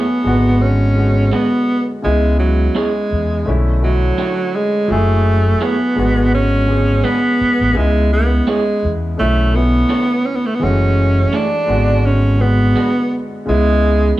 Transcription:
0.00 0.17 F#3 medium
0.00 0.17 A3 medium
0.00 0.63 B3 medium
0.00 0.18 E4 medium
0.00 0.19 G#4 medium
0.23 1.29 G#1 medium
0.23 0.83 D3 medium
0.23 0.83 G#3 medium
0.23 0.84 B3 medium
0.23 0.85 F#4 medium
0.62 1.34 C#4 medium
0.95 1.70 D3 medium
0.95 1.71 G#3 soft
0.95 1.72 B3 medium
0.95 1.72 F#4 medium
1.32 1.47 G#3 medium
1.32 1.87 B3 medium
1.32 1.47 D4 medium
1.32 1.47 F#4 medium
1.32 1.47 B4 medium
2.02 2.66 C#2 loud
2.02 3.03 C#3 medium
2.02 3.03 G#3 medium
2.02 2.37 G#3 medium
2.02 3.04 B3 medium
2.02 3.04 E4 medium
2.39 2.78 F#3 medium
2.75 3.57 G#3 medium
2.75 2.90 B3 medium
2.75 2.90 E4 medium
2.75 2.90 G#4 medium
2.75 2.90 C#5 medium
3.12 3.43 E2 medium
3.45 4.08 B1 medium
3.45 3.72 D3 medium
3.45 3.72 A3 medium
3.45 3.73 C#4 medium
3.45 3.73 E4 medium
3.81 4.56 D3 medium
3.81 4.57 F#3 medium
3.81 4.57 A3 medium
3.81 4.58 C#4 medium
3.81 4.58 E4 medium
4.18 4.33 D4 medium
4.18 4.33 E4 medium
4.18 4.33 A4 medium
4.18 4.33 C#5 medium
4.55 4.92 G#3 medium
4.88 5.52 F#1 loud
4.88 5.88 F#3 medium
4.88 4.97 G#3 soft
4.88 5.63 A3 medium
4.88 5.90 E4 medium
4.92 5.92 A3 medium
4.92 5.90 G#4 medium
5.61 5.76 A3 medium
5.61 6.33 B3 medium
5.61 5.76 E4 medium
5.61 5.76 G#4 medium
5.61 5.76 C#5 medium
5.95 7.01 G#1 medium
5.95 6.54 D3 medium
5.95 6.55 G#3 medium
5.95 6.56 B3 medium
5.95 6.56 F#4 medium
6.35 7.06 C#4 loud
6.66 7.42 D3 medium
6.66 7.42 G#3 medium
6.66 7.43 B3 medium
6.66 7.44 G#4 medium
7.04 7.19 G#3 medium
7.04 7.78 B3 loud
7.04 7.19 D4 medium
7.04 7.19 F#4 medium
7.04 7.19 B4 medium
7.41 muted fingered electric bass stroke soft
7.61 7.74 A1 medium
7.73 8.74 C#3 medium
7.73 8.75 G#3 medium
7.73 8.12 G#3 medium
7.73 8.75 B3 medium
7.73 8.76 E4 medium
7.78 8.38 C#2 loud
8.13 8.50 B3 medium
8.47 8.93 G#3 medium
8.47 8.62 B3 medium
8.47 8.62 E4 medium
8.47 8.62 G#4 medium
8.47 8.62 C#5 medium
8.85 9.14 E2 medium
9.17 9.81 B1 medium
9.17 9.43 D3 medium
9.17 9.44 A3 medium
9.17 9.57 A3 loud
9.17 9.44 C#4 medium
9.17 9.45 E4 medium
9.53 10.28 D3 medium
9.53 10.28 A3 soft
9.53 10.27 B3 loud
9.53 10.29 C#4 soft
9.53 10.30 E4 medium
9.89 10.04 D4 medium
9.89 10.05 E4 medium
9.89 10.05 A4 medium
9.89 10.05 C#5 medium
10.26 10.37 C#4 medium
10.36 10.48 B3 medium
10.46 10.56 A3 medium
10.55 10.65 B3 medium
10.59 11.24 F#1 loud
10.59 11.60 E3 medium
10.59 11.61 G#3 medium
10.59 11.61 A3 medium
10.59 11.62 F#4 medium
10.64 11.37 C#4 loud
11.33 11.48 A3 medium
11.33 12.07 D4 loud
11.33 11.48 E4 medium
11.33 11.48 G#4 medium
11.33 11.48 C#5 medium
11.66 12.72 G#1 loud
11.66 12.26 D3 medium
11.66 12.26 G#3 medium
11.66 12.27 B3 medium
11.66 12.27 F#4 medium
12.06 12.43 C#4 loud
12.38 13.13 D3 medium
12.38 13.14 G#3 soft
12.38 13.14 B3 medium
12.38 13.22 B3 medium
12.38 13.15 F#4 medium
12.76 12.90 G#3 medium
12.76 12.91 D4 medium
12.76 12.91 F#4 medium
12.76 12.91 B4 medium
13.46 14.09 C#2 loud
13.46 14.20 C#3 medium
13.46 14.20 G#3 medium
13.46 14.16 G#3 loud
13.46 14.20 B3 medium
13.46 14.20 E4 medium

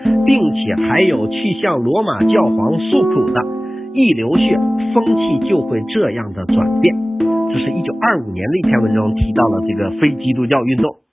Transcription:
0.05 1.16 A3 medium
0.05 0.77 C4 medium
0.78 1.13 E4 medium
1.13 1.85 C4 medium
2.20 3.31 A3 medium
2.20 2.92 E4 medium
2.92 3.28 F#4 medium
3.28 3.99 C4 medium
4.35 5.46 A3 medium
4.35 5.06 C4 loud
5.06 5.42 E4 medium
5.42 6.13 C4 medium
6.49 7.60 A3 medium
6.49 7.21 C4 medium
7.20 7.56 E4 medium
7.56 8.28 C4 medium
8.64 9.75 A3 medium
8.64 9.35 C4 medium
9.36 10.07 E4 medium
10.07 10.79 C4 medium
10.78 10.83 A3 medium
10.78 10.83 E4 medium

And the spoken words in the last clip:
并且还有去向罗马教皇诉苦的，一流血，风气就会这样的转变。这是一九二五年的一篇文章提到了这个非基督教运动。